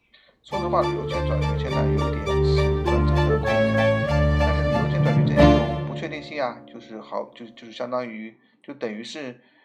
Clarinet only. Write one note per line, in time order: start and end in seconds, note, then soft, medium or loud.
0.53 0.94 F4 medium
0.98 1.10 A4 soft
1.11 1.42 C5 medium
1.41 1.55 A#4 soft
1.54 1.69 A4 medium
1.67 1.99 G4 medium
1.97 2.11 A#4 medium
2.12 2.28 A4 medium
2.26 2.84 G4 medium
2.85 3.29 F4 medium
3.30 3.37 A4 medium
3.44 3.74 C#5 medium
3.74 4.06 C#5 medium
4.07 5.03 D5 medium
5.36 5.64 D5 medium